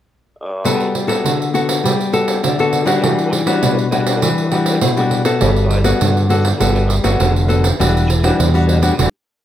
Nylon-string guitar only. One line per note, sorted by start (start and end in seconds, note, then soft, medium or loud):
0.64 1.21 G3 medium
0.64 0.92 B3 soft
0.64 0.92 F#4 soft
0.64 0.93 A4 soft
1.07 1.48 B3 medium
1.07 1.48 F#4 soft
1.07 1.48 A4 soft
1.24 1.81 D3 medium
1.54 1.92 B3 soft
1.54 1.92 F#4 soft
1.54 1.92 A4 soft
1.84 2.40 G3 medium
2.12 2.41 B3 soft
2.12 2.41 F#4 soft
2.12 2.41 A4 medium
2.43 3.00 D3 medium
2.59 2.84 B3 soft
2.59 2.84 F#4 medium
2.59 2.84 A4 medium
2.86 3.41 G3 medium
2.86 3.42 D4 medium
2.86 3.42 F#4 medium
3.02 3.59 E3 medium
3.46 3.87 G3 soft
3.46 3.87 D4 soft
3.46 3.87 F#4 medium
3.62 4.19 B2 medium
3.92 4.47 G3 soft
3.92 4.47 D4 soft
3.92 4.47 F#4 medium
4.22 4.79 E3 medium
4.51 4.79 G3 soft
4.51 4.80 D4 soft
4.51 4.80 F#4 soft
4.81 5.38 B2 medium
4.97 5.21 G3 medium
4.97 5.22 D4 soft
4.97 5.22 F#4 medium
5.25 5.80 B3 medium
5.25 5.80 F#4 medium
5.25 5.81 A4 medium
5.42 5.98 G3 soft
5.84 6.25 B3 soft
5.84 6.25 F#4 medium
5.84 6.25 A4 medium
6.01 6.57 D3 soft
6.29 6.47 B3 soft
6.29 6.48 F#4 soft
6.29 6.48 A4 medium
6.60 7.17 G3 soft
6.60 6.88 B3 soft
6.60 6.88 F#4 soft
6.60 6.88 A4 medium
7.04 7.44 B3 medium
7.04 7.44 F#4 medium
7.04 7.44 A4 medium
7.20 7.77 D3 medium
7.48 7.66 B3 soft
7.48 7.66 F#4 soft
7.48 7.67 A4 soft
7.79 8.36 E3 soft
7.79 8.07 G3 soft
7.79 8.07 D4 soft
7.79 8.08 F#4 soft
8.23 8.49 G3 soft
8.23 8.49 D4 soft
8.23 8.49 F#4 medium
8.39 8.95 B2 soft
8.54 8.79 G3 medium
8.54 8.79 D4 soft
8.54 8.79 F#4 medium
8.82 8.93 G3 medium
8.82 8.93 D4 medium
8.82 8.93 F#4 medium
8.99 9.10 E3 soft
8.99 9.10 G3 soft
8.99 9.10 D4 soft
8.99 9.10 F#4 soft